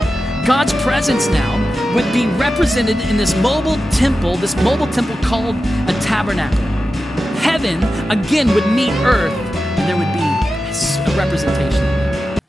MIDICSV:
0, 0, Header, 1, 6, 480
1, 0, Start_track
1, 0, Tempo, 649351
1, 18, Time_signature, 4, 2, 24, 8
1, 9158, End_track
2, 0, Start_track
2, 0, Title_t, "Overdriven electric guitar"
2, 0, Program_c, 0, 29
2, 32, Note_on_c, 0, 76, 102
2, 511, Note_off_c, 0, 76, 0
2, 514, Note_on_c, 0, 74, 88
2, 820, Note_off_c, 0, 74, 0
2, 823, Note_on_c, 0, 70, 84
2, 995, Note_off_c, 0, 70, 0
2, 999, Note_on_c, 0, 71, 86
2, 1303, Note_off_c, 0, 71, 0
2, 1306, Note_on_c, 0, 70, 79
2, 1474, Note_off_c, 0, 70, 0
2, 1477, Note_on_c, 0, 71, 78
2, 1775, Note_on_c, 0, 74, 80
2, 1783, Note_off_c, 0, 71, 0
2, 1935, Note_off_c, 0, 74, 0
2, 1952, Note_on_c, 0, 76, 83
2, 2879, Note_off_c, 0, 76, 0
2, 6274, Note_on_c, 0, 73, 77
2, 6573, Note_off_c, 0, 73, 0
2, 6582, Note_on_c, 0, 73, 84
2, 6951, Note_off_c, 0, 73, 0
2, 6951, Note_on_c, 0, 71, 84
2, 7067, Note_off_c, 0, 71, 0
2, 7069, Note_on_c, 0, 76, 83
2, 7222, Note_off_c, 0, 76, 0
2, 7236, Note_on_c, 0, 79, 90
2, 7541, Note_off_c, 0, 79, 0
2, 7549, Note_on_c, 0, 81, 90
2, 7718, Note_off_c, 0, 81, 0
2, 7720, Note_on_c, 0, 76, 96
2, 8189, Note_off_c, 0, 76, 0
2, 8192, Note_on_c, 0, 73, 92
2, 8636, Note_off_c, 0, 73, 0
2, 8674, Note_on_c, 0, 73, 89
2, 9158, Note_off_c, 0, 73, 0
2, 9158, End_track
3, 0, Start_track
3, 0, Title_t, "Upright piano"
3, 0, Program_c, 1, 0
3, 799, Note_on_c, 1, 56, 64
3, 800, Note_on_c, 1, 62, 56
3, 802, Note_on_c, 1, 59, 56
3, 802, Note_on_c, 1, 66, 68
3, 961, Note_off_c, 1, 56, 0
3, 961, Note_off_c, 1, 62, 0
3, 962, Note_off_c, 1, 59, 0
3, 962, Note_off_c, 1, 66, 0
3, 1456, Note_on_c, 1, 56, 62
3, 1457, Note_on_c, 1, 59, 50
3, 1458, Note_on_c, 1, 62, 53
3, 1460, Note_on_c, 1, 64, 59
3, 2183, Note_off_c, 1, 56, 0
3, 2183, Note_off_c, 1, 59, 0
3, 2184, Note_off_c, 1, 62, 0
3, 2185, Note_off_c, 1, 64, 0
3, 3378, Note_on_c, 1, 56, 64
3, 3379, Note_on_c, 1, 59, 57
3, 3380, Note_on_c, 1, 62, 55
3, 3381, Note_on_c, 1, 66, 70
3, 3654, Note_off_c, 1, 56, 0
3, 3654, Note_off_c, 1, 59, 0
3, 3655, Note_off_c, 1, 62, 0
3, 3656, Note_off_c, 1, 66, 0
3, 5302, Note_on_c, 1, 56, 59
3, 5302, Note_on_c, 1, 59, 62
3, 5304, Note_on_c, 1, 62, 58
3, 5306, Note_on_c, 1, 66, 66
3, 5576, Note_off_c, 1, 56, 0
3, 5576, Note_off_c, 1, 59, 0
3, 5577, Note_off_c, 1, 62, 0
3, 5577, Note_off_c, 1, 66, 0
3, 5780, Note_on_c, 1, 55, 72
3, 5781, Note_on_c, 1, 59, 62
3, 5783, Note_on_c, 1, 61, 61
3, 5784, Note_on_c, 1, 64, 83
3, 6054, Note_off_c, 1, 55, 0
3, 6055, Note_off_c, 1, 59, 0
3, 6056, Note_off_c, 1, 61, 0
3, 6056, Note_off_c, 1, 64, 0
3, 6561, Note_on_c, 1, 55, 64
3, 6561, Note_on_c, 1, 59, 61
3, 6562, Note_on_c, 1, 61, 65
3, 6563, Note_on_c, 1, 64, 68
3, 7184, Note_off_c, 1, 55, 0
3, 7184, Note_off_c, 1, 59, 0
3, 7185, Note_off_c, 1, 61, 0
3, 7185, Note_off_c, 1, 64, 0
3, 8476, Note_on_c, 1, 55, 70
3, 8478, Note_on_c, 1, 61, 64
3, 8480, Note_on_c, 1, 59, 65
3, 8482, Note_on_c, 1, 64, 78
3, 9100, Note_off_c, 1, 55, 0
3, 9101, Note_off_c, 1, 61, 0
3, 9102, Note_off_c, 1, 59, 0
3, 9103, Note_off_c, 1, 64, 0
3, 9158, End_track
4, 0, Start_track
4, 0, Title_t, "Overdriven electric guitar"
4, 0, Program_c, 2, 29
4, 11, Note_on_c, 2, 40, 74
4, 13, Note_on_c, 2, 47, 89
4, 289, Note_off_c, 2, 40, 0
4, 290, Note_off_c, 2, 47, 0
4, 316, Note_on_c, 2, 40, 72
4, 321, Note_on_c, 2, 47, 71
4, 479, Note_off_c, 2, 40, 0
4, 481, Note_off_c, 2, 47, 0
4, 493, Note_on_c, 2, 40, 75
4, 497, Note_on_c, 2, 49, 85
4, 770, Note_off_c, 2, 40, 0
4, 773, Note_off_c, 2, 49, 0
4, 799, Note_on_c, 2, 40, 65
4, 802, Note_on_c, 2, 49, 72
4, 961, Note_off_c, 2, 40, 0
4, 962, Note_off_c, 2, 49, 0
4, 975, Note_on_c, 2, 40, 75
4, 978, Note_on_c, 2, 49, 83
4, 1252, Note_off_c, 2, 40, 0
4, 1253, Note_off_c, 2, 49, 0
4, 1281, Note_on_c, 2, 40, 66
4, 1284, Note_on_c, 2, 49, 73
4, 1442, Note_off_c, 2, 40, 0
4, 1444, Note_off_c, 2, 49, 0
4, 1463, Note_on_c, 2, 40, 82
4, 1465, Note_on_c, 2, 49, 83
4, 1736, Note_off_c, 2, 40, 0
4, 1737, Note_off_c, 2, 49, 0
4, 1764, Note_on_c, 2, 40, 70
4, 1768, Note_on_c, 2, 49, 79
4, 1924, Note_off_c, 2, 40, 0
4, 1926, Note_off_c, 2, 49, 0
4, 1938, Note_on_c, 2, 40, 73
4, 1943, Note_on_c, 2, 47, 86
4, 2214, Note_off_c, 2, 40, 0
4, 2216, Note_off_c, 2, 47, 0
4, 2244, Note_on_c, 2, 40, 72
4, 2246, Note_on_c, 2, 47, 82
4, 2404, Note_off_c, 2, 40, 0
4, 2405, Note_off_c, 2, 47, 0
4, 2424, Note_on_c, 2, 40, 88
4, 2428, Note_on_c, 2, 49, 90
4, 2697, Note_off_c, 2, 40, 0
4, 2699, Note_off_c, 2, 49, 0
4, 2724, Note_on_c, 2, 40, 68
4, 2729, Note_on_c, 2, 49, 69
4, 2884, Note_off_c, 2, 40, 0
4, 2887, Note_off_c, 2, 49, 0
4, 2900, Note_on_c, 2, 40, 84
4, 2905, Note_on_c, 2, 49, 90
4, 3175, Note_off_c, 2, 40, 0
4, 3178, Note_off_c, 2, 49, 0
4, 3205, Note_on_c, 2, 40, 77
4, 3210, Note_on_c, 2, 49, 86
4, 3365, Note_off_c, 2, 40, 0
4, 3368, Note_off_c, 2, 49, 0
4, 3383, Note_on_c, 2, 40, 74
4, 3386, Note_on_c, 2, 49, 80
4, 3656, Note_off_c, 2, 40, 0
4, 3658, Note_off_c, 2, 49, 0
4, 3686, Note_on_c, 2, 40, 63
4, 3690, Note_on_c, 2, 49, 74
4, 3845, Note_off_c, 2, 40, 0
4, 3848, Note_off_c, 2, 49, 0
4, 3862, Note_on_c, 2, 40, 76
4, 3865, Note_on_c, 2, 47, 92
4, 4136, Note_off_c, 2, 40, 0
4, 4137, Note_off_c, 2, 47, 0
4, 4164, Note_on_c, 2, 40, 64
4, 4167, Note_on_c, 2, 47, 76
4, 4324, Note_off_c, 2, 40, 0
4, 4326, Note_off_c, 2, 47, 0
4, 4335, Note_on_c, 2, 40, 83
4, 4337, Note_on_c, 2, 49, 86
4, 4612, Note_off_c, 2, 40, 0
4, 4614, Note_off_c, 2, 49, 0
4, 4639, Note_on_c, 2, 40, 64
4, 4643, Note_on_c, 2, 49, 69
4, 4802, Note_off_c, 2, 40, 0
4, 4804, Note_off_c, 2, 49, 0
4, 4818, Note_on_c, 2, 40, 76
4, 4821, Note_on_c, 2, 49, 74
4, 5094, Note_off_c, 2, 40, 0
4, 5095, Note_off_c, 2, 49, 0
4, 5123, Note_on_c, 2, 40, 68
4, 5127, Note_on_c, 2, 49, 84
4, 5284, Note_off_c, 2, 40, 0
4, 5286, Note_off_c, 2, 49, 0
4, 5298, Note_on_c, 2, 40, 81
4, 5300, Note_on_c, 2, 49, 90
4, 5573, Note_off_c, 2, 40, 0
4, 5574, Note_off_c, 2, 49, 0
4, 5605, Note_on_c, 2, 40, 66
4, 5609, Note_on_c, 2, 49, 73
4, 5764, Note_off_c, 2, 40, 0
4, 5767, Note_off_c, 2, 49, 0
4, 5781, Note_on_c, 2, 45, 80
4, 5783, Note_on_c, 2, 52, 85
4, 6055, Note_off_c, 2, 45, 0
4, 6056, Note_off_c, 2, 52, 0
4, 6085, Note_on_c, 2, 45, 74
4, 6089, Note_on_c, 2, 52, 73
4, 6244, Note_off_c, 2, 45, 0
4, 6246, Note_off_c, 2, 52, 0
4, 6262, Note_on_c, 2, 45, 82
4, 6265, Note_on_c, 2, 54, 101
4, 6535, Note_off_c, 2, 45, 0
4, 6537, Note_off_c, 2, 54, 0
4, 6565, Note_on_c, 2, 45, 63
4, 6569, Note_on_c, 2, 54, 72
4, 6724, Note_off_c, 2, 45, 0
4, 6726, Note_off_c, 2, 54, 0
4, 6738, Note_on_c, 2, 45, 74
4, 6743, Note_on_c, 2, 54, 87
4, 7013, Note_off_c, 2, 45, 0
4, 7015, Note_off_c, 2, 54, 0
4, 7043, Note_on_c, 2, 45, 67
4, 7046, Note_on_c, 2, 54, 78
4, 7203, Note_off_c, 2, 45, 0
4, 7204, Note_off_c, 2, 54, 0
4, 7217, Note_on_c, 2, 45, 75
4, 7220, Note_on_c, 2, 54, 84
4, 7492, Note_off_c, 2, 45, 0
4, 7494, Note_off_c, 2, 54, 0
4, 7522, Note_on_c, 2, 45, 71
4, 7526, Note_on_c, 2, 54, 85
4, 7682, Note_off_c, 2, 45, 0
4, 7684, Note_off_c, 2, 54, 0
4, 7700, Note_on_c, 2, 45, 77
4, 7704, Note_on_c, 2, 52, 80
4, 7973, Note_off_c, 2, 45, 0
4, 7975, Note_off_c, 2, 52, 0
4, 7998, Note_on_c, 2, 45, 70
4, 8002, Note_on_c, 2, 52, 73
4, 8160, Note_off_c, 2, 45, 0
4, 8162, Note_off_c, 2, 52, 0
4, 8176, Note_on_c, 2, 45, 70
4, 8181, Note_on_c, 2, 54, 78
4, 8451, Note_off_c, 2, 45, 0
4, 8454, Note_off_c, 2, 54, 0
4, 8482, Note_on_c, 2, 45, 65
4, 8486, Note_on_c, 2, 54, 73
4, 8641, Note_off_c, 2, 45, 0
4, 8644, Note_off_c, 2, 54, 0
4, 8655, Note_on_c, 2, 45, 83
4, 8657, Note_on_c, 2, 54, 85
4, 8931, Note_off_c, 2, 45, 0
4, 8932, Note_off_c, 2, 54, 0
4, 8960, Note_on_c, 2, 45, 71
4, 8965, Note_on_c, 2, 54, 68
4, 9120, Note_off_c, 2, 45, 0
4, 9123, Note_off_c, 2, 54, 0
4, 9158, End_track
5, 0, Start_track
5, 0, Title_t, "Upright bass"
5, 0, Program_c, 3, 32
5, 14, Note_on_c, 3, 28, 87
5, 278, Note_off_c, 3, 28, 0
5, 323, Note_on_c, 3, 32, 85
5, 475, Note_off_c, 3, 32, 0
5, 501, Note_on_c, 3, 32, 74
5, 763, Note_off_c, 3, 32, 0
5, 802, Note_on_c, 3, 32, 83
5, 955, Note_off_c, 3, 32, 0
5, 978, Note_on_c, 3, 32, 95
5, 1242, Note_off_c, 3, 32, 0
5, 1460, Note_on_c, 3, 38, 76
5, 1723, Note_off_c, 3, 38, 0
5, 1760, Note_on_c, 3, 35, 74
5, 1915, Note_off_c, 3, 35, 0
5, 1940, Note_on_c, 3, 28, 80
5, 2203, Note_off_c, 3, 28, 0
5, 2242, Note_on_c, 3, 28, 79
5, 2396, Note_off_c, 3, 28, 0
5, 2419, Note_on_c, 3, 35, 78
5, 2682, Note_off_c, 3, 35, 0
5, 2723, Note_on_c, 3, 32, 86
5, 2877, Note_off_c, 3, 32, 0
5, 2902, Note_on_c, 3, 28, 97
5, 3165, Note_off_c, 3, 28, 0
5, 3199, Note_on_c, 3, 35, 81
5, 3355, Note_off_c, 3, 35, 0
5, 3374, Note_on_c, 3, 38, 84
5, 3792, Note_off_c, 3, 38, 0
5, 3861, Note_on_c, 3, 28, 88
5, 4124, Note_off_c, 3, 28, 0
5, 4164, Note_on_c, 3, 32, 80
5, 4317, Note_off_c, 3, 32, 0
5, 4339, Note_on_c, 3, 32, 77
5, 4602, Note_off_c, 3, 32, 0
5, 4643, Note_on_c, 3, 32, 78
5, 4797, Note_off_c, 3, 32, 0
5, 4821, Note_on_c, 3, 32, 88
5, 5084, Note_off_c, 3, 32, 0
5, 5124, Note_on_c, 3, 35, 76
5, 5277, Note_off_c, 3, 35, 0
5, 5299, Note_on_c, 3, 38, 78
5, 5563, Note_off_c, 3, 38, 0
5, 5601, Note_on_c, 3, 35, 69
5, 5756, Note_off_c, 3, 35, 0
5, 5781, Note_on_c, 3, 33, 84
5, 6043, Note_off_c, 3, 33, 0
5, 6076, Note_on_c, 3, 33, 75
5, 6232, Note_off_c, 3, 33, 0
5, 6253, Note_on_c, 3, 40, 80
5, 6518, Note_off_c, 3, 40, 0
5, 6559, Note_on_c, 3, 37, 84
5, 6714, Note_off_c, 3, 37, 0
5, 6738, Note_on_c, 3, 33, 95
5, 7001, Note_off_c, 3, 33, 0
5, 7042, Note_on_c, 3, 40, 80
5, 7196, Note_off_c, 3, 40, 0
5, 7216, Note_on_c, 3, 43, 73
5, 7632, Note_off_c, 3, 43, 0
5, 7701, Note_on_c, 3, 33, 84
5, 7963, Note_off_c, 3, 33, 0
5, 8005, Note_on_c, 3, 37, 80
5, 8157, Note_off_c, 3, 37, 0
5, 8179, Note_on_c, 3, 37, 82
5, 8441, Note_off_c, 3, 37, 0
5, 8476, Note_on_c, 3, 37, 81
5, 8631, Note_off_c, 3, 37, 0
5, 8657, Note_on_c, 3, 37, 89
5, 8920, Note_off_c, 3, 37, 0
5, 8961, Note_on_c, 3, 40, 83
5, 9114, Note_off_c, 3, 40, 0
5, 9158, End_track
6, 0, Start_track
6, 0, Title_t, "Drums"
6, 15, Note_on_c, 9, 42, 84
6, 16, Note_on_c, 9, 36, 117
6, 22, Note_on_c, 9, 38, 31
6, 89, Note_off_c, 9, 42, 0
6, 90, Note_off_c, 9, 36, 0
6, 96, Note_off_c, 9, 38, 0
6, 319, Note_on_c, 9, 42, 58
6, 327, Note_on_c, 9, 38, 30
6, 393, Note_off_c, 9, 42, 0
6, 401, Note_off_c, 9, 38, 0
6, 495, Note_on_c, 9, 42, 79
6, 502, Note_on_c, 9, 38, 103
6, 569, Note_off_c, 9, 42, 0
6, 576, Note_off_c, 9, 38, 0
6, 802, Note_on_c, 9, 42, 54
6, 810, Note_on_c, 9, 38, 32
6, 876, Note_off_c, 9, 42, 0
6, 884, Note_off_c, 9, 38, 0
6, 979, Note_on_c, 9, 42, 72
6, 980, Note_on_c, 9, 36, 91
6, 1053, Note_off_c, 9, 42, 0
6, 1054, Note_off_c, 9, 36, 0
6, 1286, Note_on_c, 9, 42, 57
6, 1293, Note_on_c, 9, 38, 33
6, 1359, Note_off_c, 9, 42, 0
6, 1367, Note_off_c, 9, 38, 0
6, 1460, Note_on_c, 9, 42, 72
6, 1467, Note_on_c, 9, 38, 98
6, 1534, Note_off_c, 9, 42, 0
6, 1541, Note_off_c, 9, 38, 0
6, 1764, Note_on_c, 9, 42, 61
6, 1772, Note_on_c, 9, 38, 35
6, 1838, Note_off_c, 9, 42, 0
6, 1846, Note_off_c, 9, 38, 0
6, 1941, Note_on_c, 9, 42, 84
6, 1942, Note_on_c, 9, 36, 110
6, 2015, Note_off_c, 9, 42, 0
6, 2016, Note_off_c, 9, 36, 0
6, 2248, Note_on_c, 9, 42, 59
6, 2255, Note_on_c, 9, 38, 32
6, 2322, Note_off_c, 9, 42, 0
6, 2329, Note_off_c, 9, 38, 0
6, 2424, Note_on_c, 9, 42, 86
6, 2431, Note_on_c, 9, 38, 106
6, 2498, Note_off_c, 9, 42, 0
6, 2505, Note_off_c, 9, 38, 0
6, 2728, Note_on_c, 9, 42, 57
6, 2735, Note_on_c, 9, 38, 33
6, 2802, Note_off_c, 9, 42, 0
6, 2809, Note_off_c, 9, 38, 0
6, 2903, Note_on_c, 9, 36, 95
6, 2903, Note_on_c, 9, 42, 78
6, 2977, Note_off_c, 9, 36, 0
6, 2977, Note_off_c, 9, 42, 0
6, 3208, Note_on_c, 9, 42, 62
6, 3215, Note_on_c, 9, 38, 32
6, 3281, Note_off_c, 9, 42, 0
6, 3289, Note_off_c, 9, 38, 0
6, 3383, Note_on_c, 9, 42, 74
6, 3391, Note_on_c, 9, 38, 96
6, 3457, Note_off_c, 9, 42, 0
6, 3465, Note_off_c, 9, 38, 0
6, 3687, Note_on_c, 9, 42, 64
6, 3695, Note_on_c, 9, 38, 35
6, 3761, Note_off_c, 9, 42, 0
6, 3769, Note_off_c, 9, 38, 0
6, 3864, Note_on_c, 9, 36, 105
6, 3866, Note_on_c, 9, 42, 86
6, 3873, Note_on_c, 9, 38, 31
6, 3937, Note_off_c, 9, 36, 0
6, 3939, Note_off_c, 9, 42, 0
6, 3947, Note_off_c, 9, 38, 0
6, 4167, Note_on_c, 9, 42, 58
6, 4175, Note_on_c, 9, 38, 34
6, 4241, Note_off_c, 9, 42, 0
6, 4249, Note_off_c, 9, 38, 0
6, 4344, Note_on_c, 9, 42, 75
6, 4351, Note_on_c, 9, 38, 108
6, 4418, Note_off_c, 9, 42, 0
6, 4425, Note_off_c, 9, 38, 0
6, 4650, Note_on_c, 9, 42, 56
6, 4658, Note_on_c, 9, 38, 31
6, 4724, Note_off_c, 9, 42, 0
6, 4731, Note_off_c, 9, 38, 0
6, 4822, Note_on_c, 9, 42, 71
6, 4823, Note_on_c, 9, 36, 104
6, 4896, Note_off_c, 9, 36, 0
6, 4896, Note_off_c, 9, 42, 0
6, 5127, Note_on_c, 9, 42, 61
6, 5134, Note_on_c, 9, 38, 34
6, 5201, Note_off_c, 9, 42, 0
6, 5208, Note_off_c, 9, 38, 0
6, 5301, Note_on_c, 9, 42, 69
6, 5309, Note_on_c, 9, 38, 106
6, 5375, Note_off_c, 9, 42, 0
6, 5382, Note_off_c, 9, 38, 0
6, 5606, Note_on_c, 9, 42, 60
6, 5613, Note_on_c, 9, 38, 32
6, 5680, Note_off_c, 9, 42, 0
6, 5687, Note_off_c, 9, 38, 0
6, 5782, Note_on_c, 9, 36, 107
6, 5783, Note_on_c, 9, 42, 77
6, 5856, Note_off_c, 9, 36, 0
6, 5857, Note_off_c, 9, 42, 0
6, 6085, Note_on_c, 9, 42, 56
6, 6092, Note_on_c, 9, 38, 30
6, 6159, Note_off_c, 9, 42, 0
6, 6166, Note_off_c, 9, 38, 0
6, 6262, Note_on_c, 9, 42, 75
6, 6270, Note_on_c, 9, 38, 103
6, 6336, Note_off_c, 9, 42, 0
6, 6344, Note_off_c, 9, 38, 0
6, 6567, Note_on_c, 9, 42, 60
6, 6574, Note_on_c, 9, 38, 31
6, 6641, Note_off_c, 9, 42, 0
6, 6648, Note_off_c, 9, 38, 0
6, 6741, Note_on_c, 9, 36, 100
6, 6741, Note_on_c, 9, 42, 75
6, 6748, Note_on_c, 9, 38, 29
6, 6815, Note_off_c, 9, 36, 0
6, 6815, Note_off_c, 9, 42, 0
6, 6822, Note_off_c, 9, 38, 0
6, 7044, Note_on_c, 9, 42, 61
6, 7051, Note_on_c, 9, 38, 33
6, 7118, Note_off_c, 9, 42, 0
6, 7125, Note_off_c, 9, 38, 0
6, 7221, Note_on_c, 9, 42, 81
6, 7229, Note_on_c, 9, 38, 97
6, 7295, Note_off_c, 9, 42, 0
6, 7302, Note_off_c, 9, 38, 0
6, 7526, Note_on_c, 9, 42, 68
6, 7534, Note_on_c, 9, 38, 35
6, 7600, Note_off_c, 9, 42, 0
6, 7608, Note_off_c, 9, 38, 0
6, 7700, Note_on_c, 9, 36, 116
6, 7700, Note_on_c, 9, 42, 90
6, 7774, Note_off_c, 9, 36, 0
6, 7774, Note_off_c, 9, 42, 0
6, 8006, Note_on_c, 9, 42, 59
6, 8013, Note_on_c, 9, 38, 30
6, 8080, Note_off_c, 9, 42, 0
6, 8087, Note_off_c, 9, 38, 0
6, 8179, Note_on_c, 9, 42, 83
6, 8186, Note_on_c, 9, 38, 105
6, 8253, Note_off_c, 9, 42, 0
6, 8260, Note_off_c, 9, 38, 0
6, 8484, Note_on_c, 9, 42, 55
6, 8491, Note_on_c, 9, 38, 31
6, 8558, Note_off_c, 9, 42, 0
6, 8565, Note_off_c, 9, 38, 0
6, 8660, Note_on_c, 9, 36, 99
6, 8660, Note_on_c, 9, 42, 80
6, 8667, Note_on_c, 9, 38, 28
6, 8733, Note_off_c, 9, 36, 0
6, 8734, Note_off_c, 9, 42, 0
6, 8741, Note_off_c, 9, 38, 0
6, 8965, Note_on_c, 9, 42, 58
6, 8973, Note_on_c, 9, 38, 34
6, 9039, Note_off_c, 9, 42, 0
6, 9046, Note_off_c, 9, 38, 0
6, 9158, End_track
0, 0, End_of_file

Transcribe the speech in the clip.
God's presence now would be represented in this mobile temple, this mobile temple called a tabernacle. Heaven again would meet earth, and there would be a representation of that.